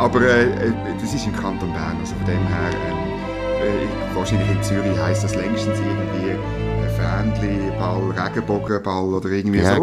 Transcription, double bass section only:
\new Staff \with { instrumentName = "Double bass section" } { \clef bass \time 12/8 \key g \dorian \tempo 4. = 57 g,,4. g,,4. g,,4. g,,4. | gis,,4. gis,,4. a,,4. a,,4. | }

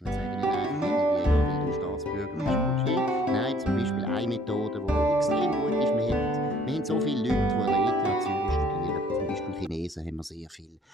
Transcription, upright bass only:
\new Staff \with { instrumentName = "Upright bass" } { \clef bass \time 3/4 \key g \major \tempo 4 = 149 g,,8 r2 r8 | d,8 r2 r8 | c,8 r2 r8 | g,8 r2 r8 |
d,8 r2 r8 | d,8 r2 r8 | g,,8 r2 r8 | d,8 r2 r8 | }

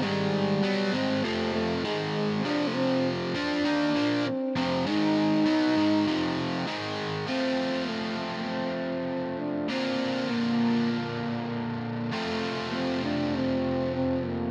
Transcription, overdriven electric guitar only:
\new Staff \with { instrumentName = "Overdriven electric guitar" } { \clef bass \time 4/4 \key f \mixolydian \tempo 4 = 99 <aes, ees aes>4 <b, ges b>8 <aes, ees aes>8 <f, c f>4 <aes, ees aes>4 | <f, c f>4. <f c' f'>8 <ees bes ees'>8 <bes, f bes>8 r8 <f, c f>8 | <aes, ees aes>4 <b, ges b>8 <aes, ees aes>8 <f, c f>4 <aes, ees aes>4 | <f a c' f'>1 |
<bes, d bes d' f'>1 | <f, c f a c' f'>1 | }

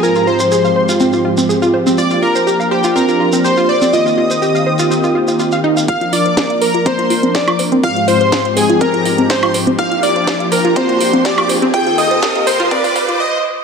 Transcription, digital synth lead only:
\new Staff \with { instrumentName = "Digital synth lead" } { \time 4/4 \key f \dorian \tempo 4 = 123 bes'8 c''2 r4. | d''8 bes'4 g'8 bes'4 c''8 d''8 | ees''2.~ ees''8 r8 | f''8 d''4 bes'8 c''4 d''8 r8 |
f''8 c''4 aes'8 bes'4 c''8 r8 | f''8 d''4 bes'8 c''4 d''8 r8 | g''8 ees''4 c''8 d''4 ees''8 r8 | }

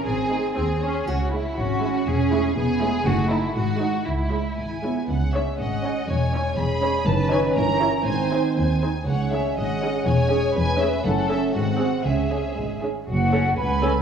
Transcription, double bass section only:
\new Staff \with { instrumentName = "Double bass section" } { \clef bass \time 2/4 \key cis \minor \tempo 4 = 120 gis,,4 dis,4 | cis,4 gis,,4 | e,,4 e,,4 | fis,,4 gis,,4 |
cis,4 gis,,4 | cis,4 gis,,4 | e,,4 e,,4 | fis,,4 g,,4 |
gis,,4 dis,4 | cis,4 gis,,4 | e,,4 e,,4 | fis,,4 gis,,4 |
cis,4 gis,,4 | \key fis \minor fis,,4 cis,4 | }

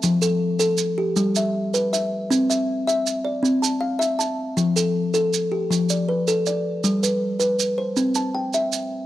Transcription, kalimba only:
\new Staff \with { instrumentName = "Kalimba" } { \time 12/8 \key g \mixolydian \tempo 4. = 106 << { a''8 a'4. r8 g'4 e''4. e''4~ | e''8 e''4. r8 d''4 a''8 f''4 a''4~ | a''8 a'4. r8 g'4 d''8 b'4 d''4~ | d''8 b'4. r8 c''4 a''8 g''4. r8 | } \\ { f4 r8 a'4 r8 g4 r8 b'4 r8 | c'4 r8 e''4 r8 c'4 r8 e''4 r8 | f4 r8 a'4 r8 f4 r8 a'4 r8 | g4 r8 b'4 r8 c'4 r8 e''4 r8 | } >> }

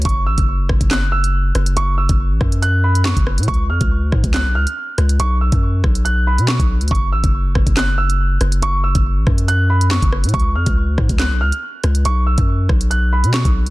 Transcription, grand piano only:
\new Staff \with { instrumentName = "Grand piano" } { \time 4/4 \key fis \minor \tempo 4 = 140 cis'''8 e'''4. fis'''8 e'''4. | cis'''8 e'''4. fis'''8 b''8 cis'''8 r8 | cis'''8 eis'''4. fis'''8 eis'''4. | cis'''8 e'''4. fis'''8 b''8 cis'''8 r8 |
cis'''8 e'''4. fis'''8 e'''4. | cis'''8 e'''4. fis'''8 b''8 cis'''8 r8 | cis'''8 eis'''4. fis'''8 eis'''4. | cis'''8 e'''4. fis'''8 b''8 cis'''8 r8 | }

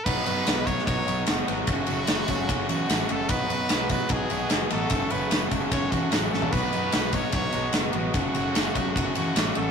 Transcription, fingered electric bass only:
\new Staff \with { instrumentName = "Fingered electric bass" } { \clef bass \time 4/4 \key b \mixolydian \tempo 4 = 148 b,,8 fis,8 b,,4 b,,8 b,,8 fis,,8 gis,,8 | fis,,8 fis,,8 fis,,8 fis,,8 fis,,8 e,8 a,,8 fis,,8 | b,,8 fis,8 b,,4 b,,8 b,,8 fis,,8 a,,8 | fis,,8 fis,,8 fis,,8 fis,,8 fis,,8 e,8 a,,8 a,,8 |
b,,8 fis,8 b,,4 b,,8 b,,8 fis,,8 a,,8 | fis,,8 fis,,8 fis,,8 fis,,8 fis,,8 e,8 a,,8 a,,8 | }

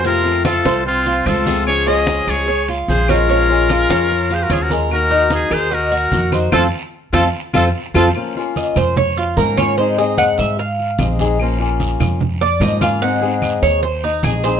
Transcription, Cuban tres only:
\new Staff \with { instrumentName = "Cuban tres" } { \time 4/4 \key bes \minor \tempo 4 = 148 c'4 f'8 c''4 f'8 c'8 aes'8~ | aes'8 des'4 aes'8 des''8 f'4 des''8 | des'4 f'8 des''4 f'8 des'8 bes'8~ | bes'8 ees'4 bes'8 ees''8 ges'4 c''8 |
<c' f' a'>8 r4 <c' f' a'>8 r8 <c' f' a'>8 r8 <c' f' a'>8 | r4 ees''8 c''8 des''8 f'8 bes'8 des''8 | c''8 ees''8 ges''8 e''8 f''4. r8 | r2 r8 d''8 ees''8 f''8 |
ges''4. des''8 c''8 ees'8 aes'8 c''8 | }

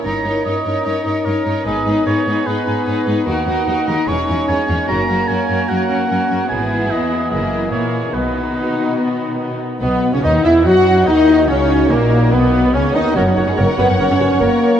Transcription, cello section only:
\new Staff \with { instrumentName = "Cello section" } { \clef bass \time 4/4 \key gis \minor \tempo 4 = 147 g,8 g,8 g,8 g,8 g,8 g,8 g,8 g,8 | gis,8 gis,8 gis,8 gis,8 gis,8 gis,8 gis,8 gis,8 | \key b \major dis,8 dis,8 dis,8 dis,8 e,8 e,8 e,8 e,8 | fis,8 fis,8 fis,8 fis,8 fis,8 fis,8 fis,8 fis,8 |
gis,4 e,4 fis,4 ais,4 | b,2.~ b,8 r8 | b,8. cis16 dis8 e8 fis4 dis4 | cis4 ais,4 b,4 cis8 dis8 |
fis,16 fis,16 fis,16 fis,16 fis,16 r16 fis,16 fis,16 fis,16 fis,16 fis,16 fis,16 fis,16 r8. | }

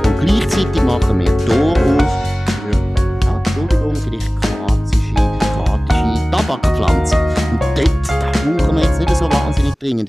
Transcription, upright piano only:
<<
  \new Staff \with { instrumentName = "Upright piano" } { \time 4/4 \key ges \lydian \tempo 4 = 123 << { r2. <a' f''>4 | <bes' ges''>2 <ges' des''>4. <ees' c''>8~ | <ees' c''>4 r4. <c'' aes''>8 <c'' aes''>4 | <bes' ges''>4. <ges' ees''>8 <bes' f''>8 <ges' ees''>4 <f' des''>8~ |
<f' des''>8 <aes' f''>4 <ees' c''>8 <f' des''>8 <c'' aes''>8 <des'' aes''>4 | } \\ { <a des' ges' a'>8 <a des' ges' aes'>8 <a des' ges' aes'>8 <a des' ges' a'>8 <a des' ges' a'>8 <a des' ges' a'>8 <a des' ges' c''>8 <a des' ges' c''>8 | r1 | r1 | r1 |
r1 | } >> }
  \new Staff \with { instrumentName = "Upright piano" } { \time 4/4 \key ges \lydian des4. r2 r8 | <ges bes des'>4. <ges bes des'>8 r2 | r4 <aes c' ees'>4. <aes c' ees'>8 r4 | <ges bes ees'>2 <ges bes ees'>8 r4. |
r4. <f aes des'>4. r4 | }
>>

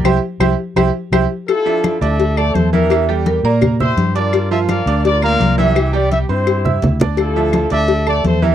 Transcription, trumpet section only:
\new Staff \with { instrumentName = "Trumpet section" } { \time 4/4 \key d \minor \tempo 4 = 168 << { r1 | a'4. e''4 d''8 c''8 bes'8~ | bes'8 r2 c''4 d''8~ | d''8 e''8 f''4 d''8 f''4 e''8~ |
e''8 d''8 e''8 c''4. r4 | a'4. e''4 d''8 c''8 bes'8 | } \\ { r1 | <e' f'>4. a'2 <d' g'>8~ | <d' g'>4. r4 g'4 <f' bes'>8~ | <f' bes'>4 <bes' d''>4 <f' bes'>8 <bes' d''>4 g'8~ |
g'4. <e' g'>2 r8 | <e' f'>4. a'2 <d' g'>8 | } >> }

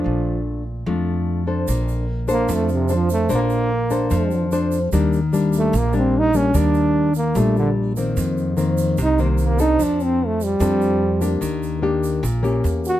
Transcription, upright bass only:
\new Staff \with { instrumentName = "Upright bass" } { \clef bass \time 4/4 \key bes \major \tempo 4 = 148 bes,,2 f,2 | bes,,2 f,2 | bes,,2 f,2 | ees,2 bes,,2 |
ees,2 bes,,2 | f,2 c,2 | f,2 f,2 | ees,2 bes,,4 e,4 | }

